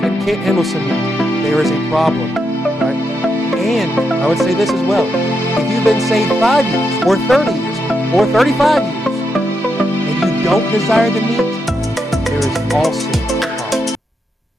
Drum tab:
HH |----------------|----------------|----------------|----------------|
SH |----------------|----------------|----------------|----------------|
CP |----------------|----------------|----------------|----------------|
SD |----------------|----------------|----------------|----------------|
BD |----------------|----------------|----------------|----------------|

HH |----------------|--x---x---x---x-|
SH |----------------|xxxxxxxxxxxxxxxx|
CP |----------------|------------x---|
SD |----------------|--r-r-rr----r---|
BD |----------------|o--o------o-----|